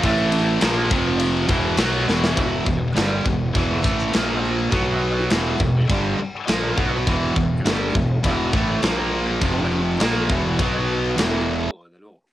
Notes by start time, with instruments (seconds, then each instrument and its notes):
0.03 fingered electric bass A1, distorted electric guitar A2 E3 A3, kick, ride
0.32 ride
0.61 fingered electric bass A#1, distorted electric guitar A#2 F3 A#3, snare, ride
0.90 fingered electric bass F1, distorted electric guitar F2 C3 F3, kick, ride
1.20 ride
1.49 fingered electric bass E1, distorted electric guitar E2 B2 E3, kick, ride
1.77 fingered electric bass B1, distorted electric guitar B2 F#3 B3, snare, ride
2.07 fingered electric bass E1, distorted electric guitar E2 B2 E3, snare
2.24 snare
2.37 fingered electric bass E1, distorted electric guitar E2 B2 E3, kick, ride bell
2.66 fingered electric bass E1, distorted electric guitar E2 B2, kick
2.96 fingered electric bass G1, distorted electric guitar G2 D3 G3, snare, ride bell
3.25 fingered electric bass E1, distorted electric guitar E2 B2, kick
3.55 fingered electric bass E1, distorted electric guitar E2 B2 E3, kick, ride bell
3.84 fingered electric bass A1, distorted electric guitar A2 E3 A3, kick
4.14 fingered electric bass A#1, distorted electric guitar A#2 F3 A#3, snare, ride bell
4.71 fingered electric bass B1, distorted electric guitar B2 F#3 B3, kick, ride bell
5.30 fingered electric bass E1, distorted electric guitar E2 B2 E3, snare, ride bell
5.59 fingered electric bass E1, distorted electric guitar E2 B2, kick
5.89 fingered electric bass G1, distorted electric guitar G2 D3 G3, kick, ride bell
6.19 muted fingered electric bass stroke, muted distorted electric guitar stroke
6.48 fingered electric bass A#1, distorted electric guitar A#2 F3 A#3, snare, ride bell
6.77 fingered electric bass B1, distorted electric guitar B2 F#3 B3, kick
7.07 fingered electric bass E1, distorted electric guitar E2 B2 E3, kick, ride bell
7.36 fingered electric bass E1, distorted electric guitar E2 B2, kick
7.65 fingered electric bass G1, distorted electric guitar G2 D3 G3, snare, ride bell
7.95 fingered electric bass E1, distorted electric guitar E2 B2, kick
8.23 fingered electric bass E1, distorted electric guitar E2 B2 E3, kick, ride bell
8.53 fingered electric bass A1, distorted electric guitar A2 E3 A3, kick
8.83 fingered electric bass A#1, distorted electric guitar A#2 F3 A#3, snare, ride bell
9.41 fingered electric bass F1, distorted electric guitar F2 C3 F3, kick, ride bell
10.00 fingered electric bass A#1, distorted electric guitar A#2 F3 A#3, snare, ride bell
10.30 fingered electric bass E1, distorted electric guitar E2 B2 E3, kick
10.59 fingered electric bass B1, distorted electric guitar B2 F#3 B3, kick, ride bell
11.17 fingered electric bass E1, distorted electric guitar E2 B2 E3, snare, ride bell